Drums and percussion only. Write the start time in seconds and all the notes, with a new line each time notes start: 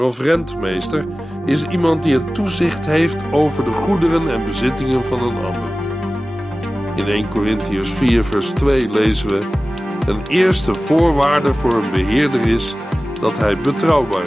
8.08 kick, mid tom, shaker
8.21 shaker
8.32 closed hi-hat
8.45 shaker
8.56 kick, mid tom, shaker
8.68 shaker
8.81 closed hi-hat
8.93 shaker
9.05 kick, mid tom, shaker
9.18 shaker
9.29 closed hi-hat
9.42 shaker
9.53 kick, mid tom, shaker
9.65 shaker
9.78 closed hi-hat
9.90 shaker
10.02 kick, mid tom, shaker
10.14 shaker
10.26 closed hi-hat
10.38 closed hi-hat, shaker
10.50 kick, mid tom, shaker
10.62 shaker
10.74 closed hi-hat
10.86 shaker
10.99 kick, mid tom, shaker
11.11 shaker
11.23 closed hi-hat
11.34 shaker
11.46 kick, mid tom, shaker
11.59 shaker
11.71 closed hi-hat
11.83 shaker
11.95 kick, mid tom, shaker
12.08 shaker
12.20 closed hi-hat
12.32 shaker
12.43 kick, mid tom, shaker
12.56 shaker
12.68 closed hi-hat
12.80 shaker
12.92 kick, mid tom, shaker
13.05 shaker
13.16 closed hi-hat
13.28 shaker
13.40 kick, mid tom, shaker
13.53 shaker
13.65 closed hi-hat
13.77 shaker
13.89 kick, mid tom, shaker
14.01 shaker
14.13 closed hi-hat